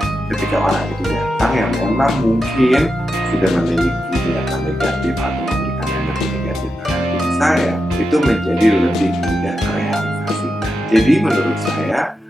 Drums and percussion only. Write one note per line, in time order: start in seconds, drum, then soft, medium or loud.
0.02 kick loud
0.02 closed hi-hat medium
0.38 closed hi-hat medium
0.71 snare medium
0.71 closed hi-hat medium
1.06 kick medium
1.06 closed hi-hat medium
1.39 kick loud
1.39 closed hi-hat medium
1.74 closed hi-hat medium
2.08 snare loud
2.08 closed hi-hat medium
2.44 kick medium
2.44 closed hi-hat medium
2.78 kick loud
2.78 closed hi-hat medium
3.12 closed hi-hat medium
3.46 snare loud
3.46 closed hi-hat medium
3.65 snare soft
3.81 kick medium
3.81 closed hi-hat medium
4.15 kick loud
4.15 closed hi-hat medium
4.50 closed hi-hat medium
4.83 snare loud
4.83 closed hi-hat medium
5.01 snare soft
5.17 kick medium
5.17 closed hi-hat medium
5.51 kick medium
5.51 closed hi-hat medium
5.86 closed hi-hat medium
6.20 snare medium
6.20 closed hi-hat medium
6.55 closed hi-hat medium
6.88 kick loud
6.88 closed hi-hat medium
7.22 closed hi-hat medium
7.57 snare loud
7.57 closed hi-hat medium
7.91 kick medium
7.91 closed hi-hat medium
8.26 kick loud
8.26 closed hi-hat medium
8.60 closed hi-hat medium
8.94 snare loud
8.94 closed hi-hat medium
9.12 snare soft
9.28 kick medium
9.28 closed hi-hat medium
9.61 kick loud
9.61 closed hi-hat medium
9.95 closed hi-hat medium
10.29 snare loud
10.29 closed hi-hat medium
10.64 kick medium
10.64 closed hi-hat medium
10.98 kick loud
10.98 closed hi-hat medium
11.32 closed hi-hat medium
11.67 snare loud
11.67 closed hi-hat medium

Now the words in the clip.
ketika orang itu datang yang memang mungkin sudah memiliki niatan negatif atau memberikan energi negatif terhadap diri saya, itu menjadi lebih mudah terrealisasikan. Jadi menurut saya,